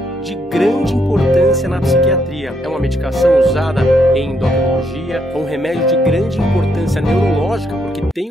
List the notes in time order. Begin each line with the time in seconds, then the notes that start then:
Already playing: G1 G3 A#3 D4 G4
0.50 G2 D3 G3 A#3 D4 G4
0.84 G1 G3 A#3 D4 G4
1.16 F1 F2 C3 F3 A3 C4 G4
1.49 F3 A3 C4 G4
1.66 E1
1.82 F1 F2 C3 F3 A3 C4 G4
2.15 F3 A3 C4 G4
2.47 F3 A3 C4 G4
2.80 C2
3.12 F2 C3 F3 A3 C4 G4
3.45 G1 F3 A3 C4 G4
3.77 F1 F2 C3 F3 A3 C4 G4
4.10 F3 A3 C4 G4
4.27 G1
4.43 F1 F2 C3 F3 A3 C4 G4
4.75 F3 A3 C4 G4
5.08 F3 A3 C4 G4
5.73 F2 C3 F3 A3 C4 G4
6.06 F1 F3 A3 C4 G4
6.39 G1 G2 D3 G3 A#3 D4 G4
6.71 G3 A#3 D4 G4
6.87 F1
7.04 G1 G2 D3 G3 A#3 D4 G4
7.36 G3 A#3 D4 G4
7.69 G3 A#3 D4 G4
8.02 D2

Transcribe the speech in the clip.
de grande importância na psiquiatria. É uma medicação usada em endocrinologia, é um remédio de grande importância neurológica porque tem